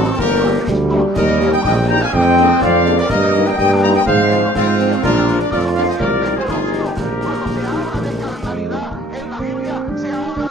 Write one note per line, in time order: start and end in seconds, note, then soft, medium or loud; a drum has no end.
0.00 0.11 A1 loud
0.00 0.15 C4 loud
0.00 0.15 A4 loud
0.18 0.60 G1 loud
0.18 0.68 A#3 loud
0.18 0.65 G4 loud
0.18 0.64 A#4 loud
0.18 concert bass drum loud
0.18 snare medium
0.43 0.52 G3 medium
0.43 0.52 A#3 medium
0.43 0.52 D4 medium
0.67 1.04 D2 loud
0.67 1.95 G3 loud
0.67 concert bass drum medium
0.67 snare medium
0.92 1.00 G3 medium
0.92 1.01 A#3 loud
0.92 1.01 D4 medium
1.15 1.57 D#2 loud
1.15 1.50 A#4 loud
1.15 1.49 D#5 loud
1.15 1.50 D#5 loud
1.15 concert bass drum medium
1.15 snare medium
1.15 crash medium
1.40 1.49 G3 medium
1.40 1.49 A#3 medium
1.40 1.49 D#4 medium
1.40 snare medium
1.52 1.59 D#5 loud
1.52 1.57 G5 loud
1.52 1.63 G5 loud
1.52 snare medium
1.64 2.05 A#1 loud
1.64 1.76 D#5 loud
1.64 1.87 G5 loud
1.64 1.70 G5 loud
1.64 concert bass drum medium
1.64 snare medium
1.89 1.98 G3 loud
1.89 1.98 A#3 medium
1.89 1.98 D#4 medium
1.89 2.00 G5 loud
1.89 2.01 A#5 loud
1.89 2.00 A#5 loud
2.01 2.13 F5 loud
2.01 2.12 G#5 loud
2.01 2.13 G#5 loud
2.12 2.54 F2 loud
2.12 3.06 C4 loud
2.12 2.61 D#5 loud
2.12 2.58 G5 loud
2.12 2.62 G5 loud
2.12 concert bass drum loud
2.37 2.46 G#3 medium
2.37 2.46 A#3 medium
2.37 2.46 D4 loud
2.37 snare medium
2.61 3.02 F2 loud
2.61 2.95 D5 loud
2.61 2.96 F5 loud
2.61 2.99 F5 loud
2.61 concert bass drum medium
2.61 snare medium
2.86 2.95 G#3 loud
2.86 2.95 A#3 medium
2.86 2.95 D4 loud
2.86 snare medium
2.98 3.08 A#4 loud
2.98 3.10 D5 loud
2.98 snare medium
3.10 3.50 G2 loud
3.10 4.07 A#3 loud
3.10 3.44 A#4 loud
3.10 3.44 D#5 loud
3.10 3.46 D#5 loud
3.10 concert bass drum medium
3.10 snare medium
3.10 crash soft
3.34 3.43 G3 medium
3.34 3.43 A#3 loud
3.34 3.43 D#4 medium
3.34 snare medium
3.46 3.56 D#5 loud
3.46 3.51 G5 loud
3.46 3.58 G5 loud
3.46 snare medium
3.58 3.99 G2 loud
3.58 3.69 D#5 loud
3.58 3.81 G5 loud
3.58 3.70 G5 loud
3.58 concert bass drum medium
3.58 snare medium
3.82 3.91 G3 medium
3.82 3.91 A#3 medium
3.82 3.92 D#4 medium
3.82 3.94 G5 loud
3.82 3.88 A#5 loud
3.82 3.94 A#5 loud
3.95 4.00 D#5 loud
3.95 4.00 G5 loud
3.95 4.01 G5 loud
4.06 4.47 G#2 loud
4.06 4.52 G#3 loud
4.06 4.52 C5 loud
4.06 4.52 F5 loud
4.06 concert bass drum loud
4.31 4.40 F3 medium
4.31 4.40 C4 medium
4.31 snare medium
4.55 4.95 G#2 loud
4.55 5.00 C4 loud
4.55 5.00 F4 loud
4.55 concert bass drum medium
4.55 snare medium
4.79 4.88 F3 medium
4.79 4.88 C4 medium
4.79 snare medium
4.91 snare medium
5.03 5.44 A#1 loud
5.03 5.49 D4 loud
5.03 5.37 F4 loud
5.03 5.40 A#4 loud
5.03 5.37 A#4 loud
5.03 concert bass drum loud
5.03 snare medium
5.03 crash soft
5.28 5.37 F3 medium
5.28 5.37 A#3 medium
5.28 5.36 D4 medium
5.28 snare medium
5.40 5.51 A#4 loud
5.40 5.45 D5 loud
5.40 5.50 D5 loud
5.40 snare medium
5.51 5.92 F2 loud
5.51 6.45 F4 loud
5.51 5.63 A#4 loud
5.51 5.62 D5 loud
5.51 5.75 D5 loud
5.51 concert bass drum medium
5.51 snare medium
5.75 5.84 F3 medium
5.75 5.84 A#3 medium
5.75 5.84 D4 medium
5.75 5.87 D5 loud
5.75 5.81 F5 loud
5.75 5.88 F5 loud
5.87 6.00 C5 medium
5.87 5.94 D#5 loud
5.99 6.41 C2 medium
5.99 6.34 A#4 loud
5.99 6.34 D5 loud
5.99 concert bass drum medium
6.24 6.33 D#3 medium
6.24 6.33 G3 medium
6.24 6.33 D#4 medium
6.24 snare medium
6.36 6.48 G#4 medium
6.36 6.48 C5 medium
6.36 6.42 C5 loud
6.48 6.89 G1 medium
6.48 6.94 D#4 medium
6.48 6.83 F4 loud
6.48 6.85 G#4 medium
6.48 6.83 G#4 loud
6.48 concert bass drum medium
6.48 snare medium
6.72 6.81 D#3 medium
6.72 6.81 G3 medium
6.72 6.81 D#4 medium
6.72 snare medium
6.85 6.96 D#4 medium
6.85 6.97 G4 medium
6.85 snare medium
6.97 7.37 A#1 medium
6.97 8.63 A#3 medium
6.97 8.38 G4 medium
6.97 8.38 A#4 loud
6.97 8.38 A#4 medium
6.97 concert bass drum medium
6.97 snare medium
6.97 crash soft
7.21 7.30 D#3 medium
7.21 7.30 G3 medium
7.21 7.30 D#4 medium
7.21 snare medium
7.33 snare medium
7.45 7.86 A#1 medium
7.45 concert bass drum medium
7.45 snare medium
7.69 7.78 D#3 medium
7.69 7.78 G3 medium
7.69 7.78 D#4 medium
7.94 8.30 A#1 medium
7.94 concert bass drum medium
7.94 snare medium
8.18 8.26 F3 medium
8.18 8.26 A#3 medium
8.18 8.27 D4 medium
8.42 8.83 F2 medium
8.42 8.80 G#3 medium
8.42 concert bass drum medium
8.42 snare medium
8.66 8.75 F3 medium
8.66 8.75 A#3 medium
8.66 8.75 D4 medium
8.78 9.38 A#3 medium
8.91 9.31 D#2 medium
8.91 9.84 A#4 medium
8.91 concert bass drum medium
9.15 9.24 G3 soft
9.15 9.24 A#3 soft
9.15 9.24 D#4 soft
9.15 9.24 G5 soft
9.15 snare soft
9.39 9.80 A#1 soft
9.39 9.90 C4 medium
9.39 concert bass drum medium
9.64 9.73 G3 soft
9.64 9.73 A#3 soft
9.64 9.73 D#4 soft
9.64 9.73 G5 soft
9.64 snare soft
9.88 10.28 G2 medium
9.88 10.24 D4 medium
9.88 10.34 G4 soft
9.88 concert bass drum medium
10.12 10.21 G3 soft
10.12 10.21 A#3 soft
10.12 10.21 D4 soft
10.12 10.21 G5 soft
10.12 snare soft
10.25 10.30 D#4 medium
10.36 10.48 D2 medium
10.36 10.48 D4 medium
10.36 10.48 A#4 medium
10.36 concert bass drum medium